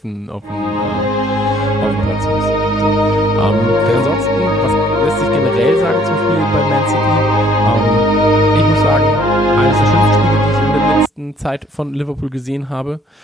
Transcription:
0.46 6.34 G#1 soft
0.46 6.35 G#2 soft
0.46 0.96 D#4 soft
0.46 2.00 G#4 soft
0.46 2.00 C5 soft
1.00 1.52 C4 soft
1.53 2.04 C#4 soft
2.03 3.53 D#4 soft
2.03 6.39 A#4 soft
2.03 3.53 D#5 soft
3.53 4.00 F4 soft
3.53 4.93 C#5 soft
4.00 4.48 C#4 soft
4.48 4.96 D#4 soft
4.96 5.44 F4 soft
4.96 6.36 C#5 soft
5.44 5.90 G4 soft
5.91 6.38 F4 soft
6.38 9.17 G#1 soft
6.38 9.18 G#2 soft
6.38 7.77 D#4 soft
6.38 6.85 G#4 soft
6.38 7.76 C5 medium
6.86 7.32 G4 soft
7.32 7.78 G#4 soft
7.78 9.19 D#4 medium
7.78 9.21 A#4 medium
7.78 9.21 D#5 soft
9.21 11.06 G#1 medium
9.21 10.74 G#2 medium
9.21 9.71 F4 medium
9.21 10.76 G#4 medium
9.21 10.73 C5 medium
9.72 10.24 D#4 medium
10.22 10.75 C#4 medium
10.76 11.06 C4 medium
10.76 11.06 D#4 medium
10.76 11.06 G#4 medium
10.76 11.06 C5 soft

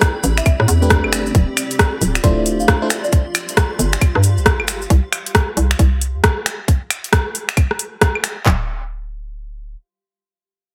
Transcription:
0.00 2.07 C4 medium
0.00 0.23 E4 loud
0.00 2.07 G4 medium
0.00 2.07 D5 medium
0.00 1.35 B5 medium
0.00 kick loud
0.00 cross-stick loud
0.00 closed hi-hat medium
0.00 shaker soft
0.24 0.42 A1 medium
0.24 open hi-hat medium
0.24 shaker loud
0.38 0.43 E5 medium
0.38 finger snap medium
0.38 closed hi-hat soft
0.38 shaker medium
0.46 0.55 E5 medium
0.46 kick loud
0.46 closed hi-hat medium
0.46 claves medium
0.46 shaker soft
0.60 0.66 A2 medium
0.60 cross-stick medium
0.68 1.06 E2 loud
0.68 open hi-hat loud
0.68 shaker loud
0.82 1.34 A3 medium
0.82 1.34 C4 medium
0.82 1.34 D4 medium
0.82 1.34 G4 medium
0.82 1.34 B4 medium
0.82 shaker medium
0.90 kick loud
0.90 cross-stick loud
0.90 closed hi-hat medium
0.90 shaker soft
1.04 1.31 G1 loud
1.04 claves medium
1.13 finger snap medium
1.13 open hi-hat medium
1.13 shaker medium
1.26 shaker medium
1.35 1.45 D1 loud
1.35 3.85 F4 medium
1.35 kick loud
1.35 closed hi-hat medium
1.35 shaker soft
1.57 finger snap medium
1.57 open hi-hat loud
1.57 claves medium
1.57 shaker medium
1.71 closed hi-hat medium
1.71 shaker medium
1.79 kick loud
1.79 cross-stick loud
1.79 closed hi-hat medium
1.79 shaker soft
2.01 2.19 D1 medium
2.01 open hi-hat medium
2.01 shaker loud
2.15 4.90 C6 medium
2.15 finger snap medium
2.15 closed hi-hat soft
2.15 shaker medium
2.24 2.61 D1 medium
2.24 2.79 A3 loud
2.24 2.79 D4 medium
2.24 2.79 E4 medium
2.24 2.79 F4 medium
2.24 2.79 C5 loud
2.24 2.33 D5 medium
2.24 kick loud
2.24 closed hi-hat medium
2.24 shaker soft
2.38 2.43 D5 medium
2.46 open hi-hat loud
2.46 shaker medium
2.60 2.66 F1 medium
2.60 3.02 F5 medium
2.60 shaker medium
2.68 kick loud
2.68 cross-stick loud
2.68 closed hi-hat medium
2.68 shaker soft
2.82 2.88 A3 loud
2.82 2.88 D4 medium
2.82 2.88 E4 medium
2.82 2.88 F4 medium
2.82 2.88 C5 loud
2.90 finger snap medium
2.90 open hi-hat medium
2.90 shaker loud
3.04 3.13 D5 medium
3.04 shaker medium
3.12 4.90 G4 loud
3.12 kick loud
3.12 closed hi-hat medium
3.12 shaker soft
3.35 finger snap medium
3.35 open hi-hat loud
3.35 claves medium
3.35 shaker medium
3.49 4.90 F5 medium
3.49 closed hi-hat medium
3.49 shaker soft
3.57 kick loud
3.57 cross-stick loud
3.57 closed hi-hat medium
3.57 shaker soft
3.79 3.97 G1 medium
3.79 open hi-hat loud
3.79 shaker loud
3.93 finger snap medium
3.93 closed hi-hat soft
3.93 shaker medium
4.01 kick loud
4.01 closed hi-hat medium
4.01 claves medium
4.01 shaker soft
4.15 4.39 G2 loud
4.15 cross-stick medium
4.23 open hi-hat loud
4.23 shaker medium
4.38 4.61 C2 loud
4.38 shaker soft
4.46 kick loud
4.46 cross-stick loud
4.46 closed hi-hat medium
4.46 shaker soft
4.60 4.87 G1 medium
4.60 claves medium
4.68 finger snap medium
4.68 open hi-hat medium
4.68 shaker medium
4.82 shaker soft
4.90 5.01 C2 loud
4.90 kick loud
4.90 closed hi-hat medium
5.13 finger snap medium
5.13 open hi-hat loud
5.13 claves medium
5.26 closed hi-hat medium
5.35 kick loud
5.35 cross-stick loud
5.35 closed hi-hat medium
5.57 5.75 C2 medium
5.57 open hi-hat loud
5.71 finger snap medium
5.71 closed hi-hat soft
5.79 6.17 C2 medium
5.79 kick loud
5.79 closed hi-hat medium
6.01 open hi-hat loud
6.15 6.22 E2 loud
6.24 kick loud
6.24 cross-stick loud
6.24 closed hi-hat medium
6.46 finger snap medium
6.46 open hi-hat medium
6.68 kick loud
6.68 closed hi-hat medium
6.90 finger snap medium
6.90 open hi-hat loud
6.90 claves medium
7.04 closed hi-hat medium
7.13 kick loud
7.13 cross-stick loud
7.13 closed hi-hat medium
7.35 open hi-hat loud
7.49 finger snap medium
7.49 closed hi-hat soft
7.57 kick loud
7.57 closed hi-hat medium
7.57 claves medium
7.71 cross-stick medium
7.79 open hi-hat loud
8.01 kick loud
8.01 cross-stick loud
8.01 closed hi-hat medium
8.15 claves medium
8.24 finger snap medium
8.24 open hi-hat medium
8.46 9.75 D1 loud
8.46 kick loud
8.46 clap medium

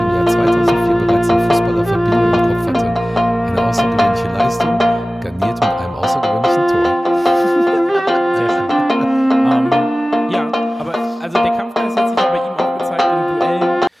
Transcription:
0.00 5.71 A#1 medium
0.00 0.19 A#3 medium
0.00 0.20 F4 medium
0.00 1.85 F4 medium
0.27 0.44 A#3 medium
0.27 0.44 F4 medium
0.47 0.64 A#3 medium
0.47 0.65 F4 medium
0.68 1.02 A#3 loud
0.68 1.02 F4 loud
1.09 1.26 A#3 medium
1.09 1.26 F4 medium
1.29 1.47 A#3 medium
1.29 1.47 F4 loud
1.50 2.00 A#3 loud
1.50 2.00 F4 loud
1.86 1.96 G4 medium
1.94 2.69 F4 loud
2.12 2.29 A#3 medium
2.12 2.29 F4 medium
2.33 2.66 A#3 medium
2.33 2.67 F4 medium
2.68 2.77 C4 medium
2.74 2.91 A#3 medium
2.74 5.25 A#3 medium
2.74 2.91 F4 medium
2.95 3.12 A#3 medium
2.95 3.12 F4 medium
3.16 3.49 A#3 medium
3.16 3.49 F4 medium
3.57 3.74 A#3 medium
3.57 3.74 F4 medium
3.78 3.94 A#3 medium
3.78 3.95 F4 medium
3.99 4.31 A#3 loud
3.99 4.31 F4 loud
4.40 4.56 A#3 medium
4.40 4.56 F4 medium
4.60 4.76 A#3 medium
4.60 4.76 F4 medium
4.80 5.29 A#3 medium
4.80 5.30 F4 loud
5.42 5.58 A#3 medium
5.42 5.58 F4 medium
5.62 5.95 F3 loud
5.62 5.95 C4 loud
6.03 6.20 F3 medium
6.03 6.20 C4 medium
6.23 6.40 F3 medium
6.23 6.40 C4 medium
6.44 6.77 F3 medium
6.44 6.77 C4 medium
6.44 7.02 F4 loud
6.84 7.01 F3 medium
6.84 7.02 C4 medium
7.05 7.22 F3 medium
7.05 7.22 C4 medium
7.05 7.90 F4 loud
7.26 7.59 F3 medium
7.26 7.59 C4 medium
7.67 8.00 F3 medium
7.67 8.00 C4 medium
7.89 8.11 G4 medium
8.07 8.41 F3 medium
8.07 8.41 C4 medium
8.07 8.70 F4 loud
8.49 8.65 F3 medium
8.49 8.66 C4 medium
8.69 8.86 F3 medium
8.69 8.86 C4 medium
8.69 8.93 D4 medium
8.90 9.23 A#3 medium
8.90 9.67 C4 medium
8.90 9.23 F4 medium
9.30 9.47 A#3 medium
9.30 9.48 F4 medium
9.51 9.68 A#3 medium
9.51 9.68 F4 medium
9.65 9.73 F4 medium
9.72 10.05 A#3 medium
9.72 10.54 D4 medium
9.72 10.05 F4 loud
10.13 10.29 A#3 medium
10.13 10.30 F4 medium
10.33 10.50 A#3 medium
10.33 10.50 F4 medium
10.53 10.87 A#3 medium
10.53 10.87 F4 medium
10.94 11.28 A#3 medium
10.94 11.28 F4 medium
11.35 11.69 A#3 loud
11.35 11.69 F4 loud
11.76 11.93 A#3 medium
11.76 11.94 F4 medium
11.97 12.14 A#3 medium
11.97 12.14 F4 medium
12.17 12.51 F3 loud
12.17 12.51 C4 loud
12.59 12.76 F3 medium
12.59 12.76 C4 medium
12.80 12.96 F3 medium
12.80 12.97 C4 medium
12.99 13.33 F3 medium
12.99 13.33 C4 loud
12.99 13.58 F4 medium
13.41 13.58 F3 medium
13.41 13.58 C4 medium
13.61 13.78 F3 medium
13.61 13.79 C4 medium
13.61 13.87 F4 medium
13.82 13.87 F3 medium
13.82 13.87 C4 loud

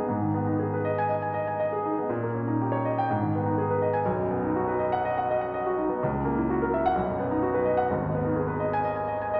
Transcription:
0.09 2.05 G#2 medium
0.22 0.41 D#3 medium
0.34 0.54 B3 medium
0.47 0.67 D#4 medium
0.59 0.79 G#4 medium
0.74 0.93 B4 medium
0.85 1.04 D#5 medium
0.98 1.17 G#5 medium
1.09 1.29 D#5 medium
1.22 1.42 G#5 medium
1.34 1.54 D#5 medium
1.47 1.67 G#5 medium
1.60 1.79 D#5 medium
1.73 1.92 G#4 medium
1.85 2.04 D#4 soft
1.99 2.10 B3 soft
2.09 3.06 A#2 medium
2.23 2.42 A#3 soft
2.34 2.54 C#4 medium
2.48 2.67 D#4 medium
2.62 2.80 G4 medium
2.72 2.91 C#5 medium
2.85 3.04 D#5 medium
2.98 3.10 G5 medium
3.10 4.05 G#2 medium
3.22 3.42 D#3 medium
3.35 3.55 B3 medium
3.46 3.66 D#4 medium
3.58 3.78 G#4 medium
3.71 3.90 B4 medium
3.82 4.02 D#5 medium
3.93 4.06 G#5 medium
4.05 5.97 B1 medium
4.17 4.38 F#2 soft
4.31 4.51 B3 medium
4.44 4.63 D#4 medium
4.56 4.76 F#4 medium
4.68 4.87 B4 medium
4.79 4.99 D#5 medium
4.92 5.12 F#5 medium
5.05 5.25 D#5 medium
5.18 5.37 F#5 medium
5.30 5.50 D#5 medium
5.41 5.61 F#5 medium
5.54 5.73 D#5 medium
5.66 5.85 F#4 medium
5.78 5.97 D#4 medium
5.89 6.02 B3 medium
6.03 6.94 C#2 medium
6.14 6.33 C#3 medium
6.25 6.44 A#3 medium
6.38 6.56 E4 medium
6.50 6.68 F#4 medium
6.62 6.80 A#4 medium
6.74 6.92 E5 medium
6.86 6.97 F#5 medium
6.95 7.87 B1 medium
7.09 7.27 F#2 medium
7.19 7.38 B3 medium
7.31 7.50 D#4 medium
7.43 7.62 F#4 medium
7.54 7.73 B4 medium
7.65 7.85 D#5 medium
7.77 7.90 F#5 medium
7.90 9.39 G#1 medium
8.02 8.21 D#2 medium
8.15 8.33 B3 medium
8.25 8.44 D#4 medium
8.36 8.55 G#4 medium
8.47 8.67 B4 medium
8.60 8.79 D#5 medium
8.73 8.92 G#5 medium
8.85 9.04 D#5 medium
8.96 9.16 G#5 medium
9.08 9.28 D#5 medium
9.22 9.39 G#5 medium
9.34 9.39 D#5 medium

